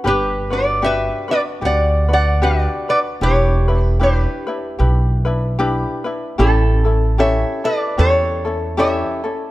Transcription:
0.04 1.08 G1 medium
0.04 0.51 D4 medium
0.04 0.51 G4 medium
0.04 0.49 B4 medium
0.04 0.52 B4 medium
0.08 0.50 G4 medium
0.50 0.81 D4 soft
0.50 0.81 F#4 medium
0.50 0.82 B4 soft
0.50 0.82 B4 medium
0.50 0.84 D5 medium
0.82 1.29 D4 medium
0.82 1.28 F#4 medium
0.82 1.29 G4 medium
0.82 1.27 B4 medium
0.82 1.28 B4 medium
0.82 1.31 E5 loud
1.28 1.61 D4 soft
1.28 1.62 F#4 soft
1.28 1.62 B4 medium
1.28 1.40 D5 loud
1.32 1.41 B4 medium
1.61 2.65 D2 medium
1.61 2.09 D4 soft
1.61 2.08 F#4 medium
1.61 2.09 G4 medium
1.61 2.07 B4 medium
1.61 2.12 F#5 medium
1.66 2.08 D5 medium
2.08 2.41 D4 soft
2.08 2.41 F#4 soft
2.08 2.42 B4 soft
2.13 2.42 D5 medium
2.13 2.45 F#5 loud
2.42 2.89 D4 medium
2.42 2.89 F#4 medium
2.42 2.89 G4 medium
2.42 2.88 B4 medium
2.42 2.86 B4 medium
2.42 2.89 D5 medium
2.89 3.20 D4 soft
2.89 3.22 F#4 soft
2.89 3.22 B4 medium
2.89 2.98 B4 medium
2.89 2.98 D5 medium
3.21 4.24 E1 loud
3.21 3.68 D4 medium
3.21 3.68 E4 medium
3.21 3.68 G4 medium
3.21 3.98 G4 medium
3.21 3.67 B4 medium
3.21 3.82 C#5 loud
3.68 4.00 D4 soft
3.68 3.99 E4 medium
3.68 4.00 B4 medium
3.82 4.03 B4 loud
4.00 4.47 D4 medium
4.00 4.47 E4 medium
4.00 4.47 G4 medium
4.00 6.03 G4 medium
4.00 4.46 B4 medium
4.00 6.04 B4 medium
4.47 4.78 D4 soft
4.47 4.79 E4 medium
4.47 4.79 B4 medium
4.79 5.83 B1 medium
4.79 5.26 D4 medium
4.79 5.25 E4 medium
4.79 5.26 G4 medium
4.79 5.24 B4 medium
5.25 5.58 D4 medium
5.25 5.58 E4 medium
5.25 5.59 B4 medium
5.59 6.06 D4 loud
5.59 6.05 E4 loud
5.59 6.06 G4 medium
5.59 6.03 B4 medium
6.04 6.38 D4 soft
6.04 6.38 E4 soft
6.04 6.38 B4 medium
6.38 7.42 A1 medium
6.38 6.85 C#4 medium
6.38 6.85 E4 medium
6.38 7.15 E4 medium
6.38 6.85 G4 medium
6.38 6.83 A4 medium
6.38 7.21 A4 medium
6.85 7.18 C#4 soft
6.85 7.18 E4 soft
6.85 7.18 A4 medium
7.18 7.65 C#4 medium
7.18 7.64 E4 medium
7.18 7.65 G4 medium
7.18 7.63 A4 medium
7.18 7.63 C#5 medium
7.18 7.65 E5 medium
7.64 7.97 E4 soft
7.64 7.97 A4 medium
7.64 7.96 B4 medium
7.64 7.99 D5 loud
7.97 9.02 E2 loud
7.97 8.45 C#4 medium
7.97 8.45 E4 medium
7.97 8.44 G4 medium
7.97 8.44 A4 medium
7.97 8.75 A4 medium
7.97 8.78 C#5 loud
8.45 8.76 C#4 soft
8.45 8.77 E4 soft
8.45 8.77 A4 medium
8.77 9.24 C#4 medium
8.77 9.23 E4 medium
8.77 9.24 G4 medium
8.77 9.22 A4 medium
8.77 9.50 C#5 medium
8.77 9.50 E5 medium
9.24 9.50 C#4 soft
9.24 9.50 E4 soft
9.24 9.50 A4 soft

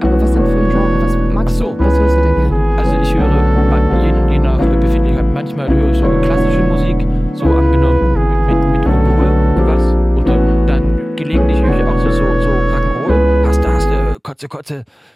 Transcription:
0.00 0.40 B1 medium
0.00 0.34 E3 medium
0.00 0.02 A3 medium
0.00 0.32 A3 medium
0.00 0.03 B3 medium
0.00 0.32 B3 medium
0.00 0.04 C#4 medium
0.00 0.33 C#4 medium
0.00 0.04 F#4 medium
0.04 0.33 F#4 medium
0.34 0.65 E3 medium
0.34 0.66 A3 medium
0.34 0.66 B3 medium
0.34 0.66 D4 medium
0.34 0.67 F#4 medium
0.39 1.62 E1 loud
0.39 1.40 C#5 loud
0.72 1.77 E3 medium
0.72 1.79 A3 medium
0.72 1.79 B3 medium
0.72 1.80 D4 medium
0.72 1.80 F#4 medium
1.79 2.33 C#2 loud
1.79 2.67 E3 medium
1.79 2.67 G#3 medium
1.79 2.67 B3 medium
1.79 2.68 C#4 medium
1.79 2.68 G#4 medium
1.79 2.46 B4 loud
2.36 2.49 B1 medium
2.50 2.87 G#1 medium
2.50 3.23 G#4 medium
2.84 3.18 F#1 medium
2.84 3.14 E3 medium
2.84 3.14 G#3 medium
2.84 3.14 B3 medium
2.84 3.15 C#4 medium
2.84 3.15 G#4 medium
3.17 3.87 B1 loud
3.17 3.48 D3 medium
3.17 3.49 A3 medium
3.17 3.49 B3 medium
3.17 3.49 C#4 medium
3.17 3.50 F#4 medium
3.22 4.62 A4 medium
3.55 3.88 D3 medium
3.55 3.91 A3 medium
3.55 3.91 B3 medium
3.55 3.92 C#4 medium
3.55 3.92 F#4 medium
3.90 4.57 A#1 loud
3.90 4.50 D3 medium
3.90 4.50 G3 medium
3.90 4.51 A#3 medium
3.90 4.51 C4 medium
3.90 4.51 F4 medium
4.59 5.15 A1 loud
4.59 5.48 C#3 medium
4.59 5.48 F#3 medium
4.59 5.49 A3 medium
4.59 5.49 B3 medium
4.59 5.49 E4 medium
5.19 5.31 A1 medium
5.67 6.05 B1 medium
5.67 5.96 C#3 medium
5.67 5.97 F#3 medium
5.67 5.97 A3 medium
5.67 5.97 B3 medium
5.67 5.98 E4 medium
6.02 7.26 E1 loud
6.02 6.32 D3 medium
6.02 6.32 F#3 medium
6.02 6.32 A3 medium
6.02 6.33 B3 medium
6.02 6.33 E4 medium
6.02 7.05 C#5 loud
6.36 7.43 D3 medium
6.36 7.43 F#3 medium
6.36 7.43 A3 medium
6.36 7.43 B3 medium
6.36 7.43 E4 medium
7.39 8.31 C#3 medium
7.39 8.31 E3 medium
7.39 7.48 C#5 medium
7.43 7.97 C#2 medium
7.43 8.31 G#3 medium
7.43 8.32 B3 medium
7.43 8.32 E4 medium
7.43 8.18 B4 loud
8.01 8.14 B1 medium
8.15 8.52 G#1 medium
8.15 8.88 G#4 medium
8.48 8.83 F#1 medium
8.48 8.78 C#3 medium
8.48 8.79 E3 medium
8.48 8.79 G#3 medium
8.48 8.79 B3 medium
8.48 8.80 E4 medium
8.85 9.52 B1 loud
8.85 9.14 D3 medium
8.85 9.15 A3 medium
8.85 9.15 B3 medium
8.85 9.15 C#4 medium
8.85 9.16 F#4 medium
8.85 10.27 A4 medium
9.19 9.55 D3 medium
9.19 9.55 A3 medium
9.19 9.56 B3 medium
9.19 9.56 C#4 medium
9.19 9.56 F#4 medium
9.56 10.22 A#1 loud
9.56 10.15 F3 medium
9.56 10.16 A#3 medium
9.56 10.16 C4 medium
9.56 10.16 D4 medium
9.56 10.17 G4 medium
10.25 10.80 A1 loud
10.25 11.13 E3 medium
10.25 11.14 A3 medium
10.25 11.14 B3 medium
10.25 11.14 C#4 medium
10.25 11.15 F#4 medium
10.84 10.96 A1 medium
11.33 11.69 B1 medium
11.33 11.62 E3 medium
11.33 11.62 A3 medium
11.33 11.63 B3 medium
11.33 11.63 C#4 medium
11.33 11.64 G#4 medium
11.63 11.96 E3 medium
11.63 11.96 A3 medium
11.63 11.70 C5 medium
11.67 12.91 E1 loud
11.67 11.97 B3 medium
11.67 11.97 D4 medium
11.67 11.98 F#4 medium
11.67 13.11 C#5 loud
12.03 13.04 E3 medium
12.03 13.09 A3 medium
12.03 13.06 B3 medium
12.03 13.09 D4 medium
12.03 13.10 A4 medium
13.06 13.62 C#2 loud
13.06 13.95 E3 medium
13.06 13.95 G#3 medium
13.06 13.96 B3 medium
13.06 13.96 C#4 medium
13.06 13.96 G#4 medium
13.06 13.47 B4 medium
13.45 14.15 G#4 medium
13.66 13.78 B1 medium
13.79 14.12 G#1 medium

